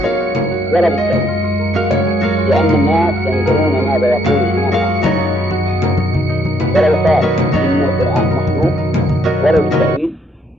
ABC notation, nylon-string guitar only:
X:1
M:4/4
L:1/16
Q:1/4=96
K:F#
V:1 name="Nylon-string guitar"
[F,GAe]8- [F,GAe]3 [F,GAe]3 [F,FGAe]2 | [F,GAe]8- [F,GAe]3 [F,GAe]3 [F,FGAe]2 | [F,B,Fcda]8- [F,B,Fcda]3 [F,B,Fcda]3 [F,FABcd]2 | [F,B,Fcda]8- [F,B,Fcda]3 [F,B,FAcd]3 [F,FABcd]2 |]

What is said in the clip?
ولا بالتأويل. لأن الناس ينظرون ماذا يقول الإمام أحمد. فلو قال إن القرآن مخلوق ولو بالتأويل